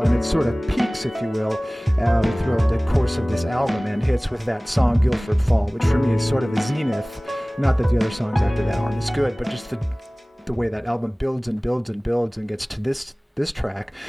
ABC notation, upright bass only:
X:1
M:4/4
L:1/16
Q:"Swing 16ths" 1/4=83
K:A
V:1 name="Upright bass" clef=bass
D,,3 z8 z =F,,2 D,,2 | E,,3 z6 z C,,2 z2 D,, z | A,,,3 z8 z3 A,,,2 | A,,,3 z6 z F,,,2 z2 G,,, z |]